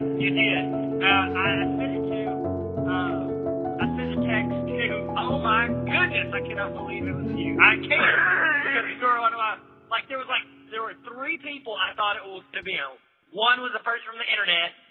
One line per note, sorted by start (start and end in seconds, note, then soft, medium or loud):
0.00 1.10 F#2 medium
0.00 0.19 C#3 soft
0.00 0.91 A4 soft
0.00 0.37 E5 soft
0.00 0.56 F#5 medium
0.19 0.47 C#3 soft
0.37 0.65 E5 soft
0.56 0.84 F#5 soft
0.73 1.01 E5 soft
0.91 1.08 A4 soft
1.10 2.40 F#2 medium
1.10 1.36 F#5 medium
1.27 1.53 A4 soft
1.45 1.98 C#3 soft
1.45 1.71 E5 soft
1.62 1.87 F#5 soft
1.78 2.04 E5 soft
1.95 2.20 A4 soft
2.11 2.37 E5 soft
2.27 2.53 F#5 soft
2.44 3.76 F#2 soft
2.44 2.71 E5 soft
2.60 2.87 A4 soft
2.77 3.31 C#3 soft
2.77 3.04 E5 soft
2.94 3.21 F#5 soft
3.10 3.37 E5 soft
3.28 3.55 A4 soft
3.46 3.73 E5 soft
3.65 3.81 F#5 soft
3.81 5.25 E2 soft
3.81 4.09 G#5 medium
3.98 4.27 B4 soft
4.17 4.75 B2 soft
4.17 4.45 D5 soft
4.34 4.63 G#5 soft
4.51 4.81 D5 soft
4.70 5.00 B4 soft
4.89 5.20 D5 soft
5.09 5.40 G#5 soft
5.29 6.97 E2 soft
5.29 5.61 D5 soft
5.49 5.81 B4 soft
5.68 6.37 B2 soft
5.68 6.02 D5 soft
5.88 6.23 G#5 soft
6.11 6.47 D5 soft
6.33 6.70 B4 soft
6.56 6.92 D5 soft
6.78 7.00 G#5 soft
7.00 11.80 F#2 soft
7.12 11.86 C#3 soft
7.23 11.92 A3 soft
7.33 11.97 C#4 soft
7.45 12.03 E4 soft
7.56 12.08 F#4 soft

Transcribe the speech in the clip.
You did. Uh, I, I sent it to, uh, I sent a text to, oh my goodness, I cannot believe it was you. I can't because you were one of my, like there was like, there were three people I thought it was to be on. One was a person from the internet,